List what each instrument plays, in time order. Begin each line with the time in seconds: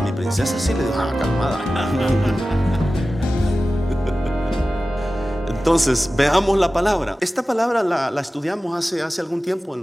Already playing: hollow-body jazz guitar G2 F3 A#3 C#4, upright bass G2, grand piano G3 A#3 C#4 F4 G4
0.22 trombone section C#3 F3 A#3, trumpet section G3 C#4 F4 A#4
0.37 upright bass F2, hollow-body jazz guitar G2 F3 A#3 C#4, trumpet section G#3 C#4 F4 C5, trombone section C4, kick, hi-hat pedal, ride
0.65 trombone section G3 A#3 C#4, grand piano G3 A#3 C#4 E4 A#4, trumpet section A#3 E4 G4 C#5, muted upright bass stroke, kick, crash
0.79 upright bass C2, hollow-body jazz guitar C3 G3 A#3
0.83 hollow-body jazz guitar E4
1.10 trombone section E3 G3 C4, trumpet section A#3 E4 G4 C5
1.22 upright bass A#1, hollow-body jazz guitar C3 G3 A#3 E4, kick, hi-hat pedal, ride
1.50 trombone section G#3 C4 D#4, trumpet section C4 G4 G#4 D#5, muted upright bass stroke, snare, ride
1.65 upright bass F1, hollow-body jazz guitar F3 G#3 D#4 G4, grand piano G#3 C4 D#4 F4 G4, kick, ride
1.93 trombone section D#3 G#3 C4, trumpet section G#3 D#4 G4 C5
2.08 upright bass G1, hollow-body jazz guitar F3 G#3 D#4 G4, kick, hi-hat pedal, ride
2.37 trombone section C#3 E3 A#3, trumpet section F#3 C#4 E4 A#4, muted upright bass stroke, snare
2.51 upright bass F#1, hollow-body jazz guitar F#2 E3 A#3 C#4
2.66 high tom
2.79 grand piano G#3 A#3 C#4 E4 F#4, mid tom
2.94 upright bass A#1, hollow-body jazz guitar F#2 E3 A#3 C#4, snare, hi-hat pedal
3.22 grand piano G#3 C4 D#4 F4 G5, kick, crash
3.27 grand piano F2
3.32 trombone section F2 C3 D#3 G#3, grand piano F3, hollow-body jazz guitar F3
3.37 upright bass F1, hollow-body jazz guitar G#3, trumpet section D#4 G#4 C5 F5, grand piano D#4, kick, crash
3.47 hollow-body jazz guitar D#4
3.51 grand piano G#4
3.82 grand piano C5
3.89 grand piano F5
3.98 grand piano G#5
4.07 grand piano C6
4.17 grand piano F6
4.28 grand piano G#6
4.39 grand piano C7
4.51 snare
4.58 kick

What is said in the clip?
mi princesa sí le dijo, ah, calmada. Entonces, veamos la palabra. Esta palabra la, la estudiamos hace, hace algún tiempo en